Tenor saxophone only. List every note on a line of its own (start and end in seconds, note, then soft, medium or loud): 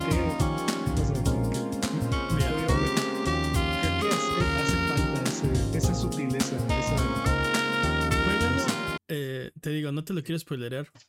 0.00 0.14 F4 loud
0.12 0.42 D#4 medium
0.41 0.98 C#4 medium
2.12 2.38 C#4 medium
2.40 2.67 F4 medium
2.69 3.22 G4 loud
3.26 3.57 G4 loud
3.56 4.03 F4 loud
4.02 4.42 G#4 loud
4.41 5.55 A#4 loud
6.70 6.99 D#4 loud
6.98 7.27 C#4 loud
7.26 8.10 A#4 loud
8.11 8.70 A#4 loud
8.68 8.98 F4 loud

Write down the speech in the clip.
¿Qué? O sea, como que Mira, te digo, no- creo que hace, hace falta ese, esa sutileza, esa. juégalo. no sé. Eh, te digo, no te lo quiero spoilerear,